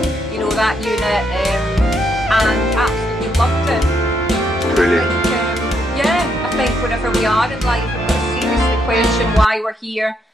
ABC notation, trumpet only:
X:1
M:4/4
L:1/8
Q:"Swing" 1/4=127
K:Dm
V:1 name="Trumpet"
z3 B =B ^c _e f | g e c A2 z3 | z8 | z8 |
z8 |]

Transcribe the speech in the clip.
you know that unit um, and absolutely loved it Brilliant. I think, um, yeah, I think whenever we are in life, we've got to seriously question why we're here,